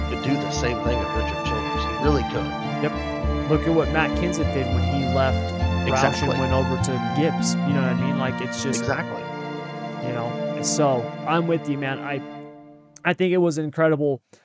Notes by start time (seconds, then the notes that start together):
Already playing: D2 D3 E3 A3 D4 D5 F5
0.26 D3
0.56 D2
0.85 D2 D3 A5
1.15 D2
1.45 D2 D3
1.75 D2
2.04 D2 D3 G5
2.35 D2
2.64 D3 F5
2.94 D2 E5
3.23 D2 D3 D5
3.54 D2
3.83 D2 D3
4.13 D2
4.43 F2 F3 A3 F4 C5 F5
4.72 F2
5.01 F2 F3
5.31 F2
5.60 F2 A5
5.91 F2
6.21 F2
6.50 F2
6.80 A#2 A#3 A#4 G5
7.10 A#2
7.39 A#2 A#3 F5
7.69 A#2 E5
7.98 A#2 D5
8.28 A#2
8.58 A#2
8.87 A#2
9.17 D3 E3 A3 D4 D5 F5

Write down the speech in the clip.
could do the same thing at Richard Childress. He really could. Look at what Matt Kenseth did when he left Roush and went over to Gibbs. You know what I mean? Like it's just Exactly. you know so i'm with you man i i think it was an incredible